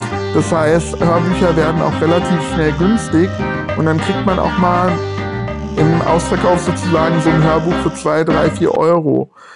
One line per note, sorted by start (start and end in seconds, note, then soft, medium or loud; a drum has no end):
0.00 0.11 D4 medium
0.00 0.11 F4 loud
0.11 0.46 G2 loud
0.11 0.97 D4 medium
0.11 1.00 G4 loud
0.11 long guiro medium
0.26 high conga soft
0.40 0.62 A#3 medium
0.40 0.62 D4 medium
0.40 0.62 F4 medium
0.40 high conga loud
0.40 short guiro medium
0.55 0.67 A#2 medium
0.55 short guiro medium
0.70 0.94 D2 medium
0.70 high conga soft
0.70 long guiro medium
1.00 1.24 A#2 medium
1.00 1.21 A#3 medium
1.00 1.22 D4 medium
1.00 1.06 D4 medium
1.00 1.06 G4 medium
1.00 1.22 G4 medium
1.00 high conga medium
1.00 low conga medium
1.00 short guiro medium
1.15 1.30 D4 medium
1.15 1.29 F4 loud
1.15 short guiro medium
1.30 1.66 C2 loud
1.30 1.44 C4 medium
1.30 1.44 D#4 loud
1.30 long guiro medium
1.45 1.51 C4 medium
1.45 1.51 D#4 medium
1.45 high conga soft
1.60 1.81 C4 medium
1.60 1.66 C4 medium
1.60 1.81 D#4 medium
1.60 1.66 F4 medium
1.60 1.81 G4 medium
1.60 high conga loud
1.60 short guiro medium
1.75 1.87 D#2 medium
1.75 1.90 D4 medium
1.75 1.91 F4 medium
1.75 high conga medium
1.75 short guiro medium
1.89 2.14 G2 loud
1.89 1.96 C4 medium
1.89 1.96 D#4 loud
1.89 high conga soft
1.89 long guiro medium
2.06 2.20 D#4 medium
2.06 2.19 G4 loud
2.19 2.43 D#2 loud
2.19 2.40 C4 medium
2.19 2.34 C4 medium
2.19 2.41 D#4 medium
2.19 2.35 F4 medium
2.19 2.41 G4 loud
2.19 high conga medium
2.19 short guiro medium
2.35 2.49 C4 medium
2.35 2.49 D#4 loud
2.35 short guiro medium
2.50 2.85 C2 loud
2.50 2.55 G3 medium
2.50 2.55 C4 medium
2.50 long guiro medium
2.65 2.71 A#3 medium
2.65 2.70 D4 medium
2.65 high conga soft
2.79 3.36 G3 medium
2.79 3.00 C4 medium
2.79 3.35 C4 medium
2.79 3.00 D#4 medium
2.79 3.01 G4 medium
2.79 high conga loud
2.79 short guiro medium
2.94 3.06 D#2 medium
2.94 short guiro medium
3.09 3.33 G2 medium
3.09 high conga soft
3.09 long guiro medium
3.24 3.38 D#5 medium
3.24 high conga medium
3.38 3.62 D#2 loud
3.38 3.60 C4 loud
3.38 3.60 D#4 medium
3.38 3.60 G4 loud
3.38 3.67 G5 medium
3.38 high conga medium
3.38 low conga medium
3.38 short guiro medium
3.54 low conga medium
3.54 short guiro medium
3.68 4.04 G1 loud
3.68 cowbell loud
3.68 long guiro medium
3.83 high conga soft
3.98 4.13 G3 medium
3.98 4.19 A#3 medium
3.98 4.13 A#3 medium
3.98 4.20 D4 medium
3.98 4.20 G4 medium
3.98 cowbell medium
3.98 high conga loud
3.98 short guiro medium
4.12 4.25 A#1 medium
4.12 4.19 A3 medium
4.12 4.19 C4 medium
4.12 high conga medium
4.12 short guiro medium
4.28 4.52 D2 loud
4.28 4.34 G3 medium
4.28 4.33 A#3 medium
4.28 cowbell medium
4.28 high conga soft
4.28 long guiro medium
4.43 4.72 A#3 medium
4.43 4.71 D4 loud
4.43 high conga medium
4.57 4.82 A#1 loud
4.57 4.79 A#3 medium
4.57 4.79 D4 medium
4.57 4.79 F4 medium
4.57 cowbell medium
4.57 high conga medium
4.57 short guiro medium
4.73 4.79 D4 medium
4.73 4.79 F4 loud
4.73 short guiro medium
4.87 5.23 G1 loud
4.87 5.74 D4 medium
4.87 5.76 G4 loud
4.87 cowbell loud
4.87 long guiro medium
5.03 high conga soft
5.17 5.39 A#3 medium
5.17 5.39 D4 medium
5.17 5.39 G4 medium
5.17 cowbell medium
5.17 high conga loud
5.17 short guiro medium
5.32 5.44 A#1 medium
5.32 high conga medium
5.32 short guiro medium
5.47 5.71 D2 medium
5.47 cowbell medium
5.47 long guiro medium
5.62 high conga medium
5.77 6.01 A#1 medium
5.77 5.98 A#3 medium
5.77 5.98 D4 medium
5.77 5.92 D4 medium
5.77 5.91 G4 medium
5.77 5.99 G4 medium
5.77 cowbell medium
5.77 high conga medium
5.77 low conga medium
5.77 short guiro medium
5.92 6.07 D4 medium
5.92 6.06 F4 loud
5.92 low conga medium
5.92 short guiro medium
6.07 6.43 C2 loud
6.07 6.21 C4 medium
6.07 6.21 D#4 medium
6.07 cowbell loud
6.07 long guiro medium
6.22 6.36 C4 medium
6.22 6.36 D#4 medium
6.22 high conga soft
6.37 6.58 C4 medium
6.37 6.51 C4 medium
6.37 6.58 D#4 medium
6.37 6.50 F4 medium
6.37 6.58 G4 medium
6.37 cowbell medium
6.37 high conga loud
6.37 short guiro medium
6.52 6.64 D#2 medium
6.52 6.66 D4 medium
6.52 6.67 F4 medium
6.52 short guiro medium
6.66 6.91 G2 medium
6.66 6.73 C4 medium
6.66 6.72 D#4 loud
6.66 cowbell medium
6.66 high conga soft
6.66 long guiro medium
6.82 6.96 A#3 medium
6.82 6.96 D4 loud
6.96 7.20 D#2 loud
6.96 7.11 G3 medium
6.96 7.17 C4 medium
6.96 7.11 C4 medium
6.96 7.17 D#4 medium
6.96 7.18 G4 medium
6.96 cowbell medium
6.96 high conga medium
6.96 short guiro medium
7.11 7.25 C4 medium
7.11 7.25 D#4 medium
7.11 short guiro medium
7.26 7.37 C2 loud
7.26 7.36 G3 loud
7.26 7.36 C4 loud
7.26 7.36 D#4 loud
7.26 7.36 D#4 medium
7.26 7.36 G4 loud
7.26 high conga loud
7.26 high timbale loud
7.26 long guiro loud
7.41 7.52 C2 medium
7.41 7.50 G3 medium
7.41 7.51 C4 medium
7.41 7.51 C4 loud
7.41 7.50 D#4 loud
7.41 7.51 D#4 loud
7.41 7.51 G4 loud
7.41 high conga loud
7.41 high timbale loud
7.41 long guiro loud
7.70 7.82 C2 medium
7.70 7.80 G3 medium
7.70 7.80 C4 medium
7.70 7.81 C4 medium
7.70 7.80 D#4 medium
7.70 7.81 D#4 medium
7.70 7.81 G4 medium
7.70 high conga loud
7.70 high timbale loud
7.70 long guiro loud
8.30 8.41 C2 loud
8.30 8.40 G3 loud
8.30 8.40 C4 loud
8.30 8.40 C4 medium
8.30 8.40 D#4 loud
8.30 8.40 D#4 medium
8.30 8.40 G4 medium
8.30 high conga loud
8.30 high timbale loud
8.30 long guiro loud
8.44 8.57 G2 loud
8.44 cowbell loud
8.44 long guiro medium
8.61 high conga soft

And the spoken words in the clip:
Das heißt, Hörbücher werden auch relativ schnell günstig und dann kriegt man auch mal im Ausverkauf sozusagen so ein Hörbuch für zwei, drei, vier Euro.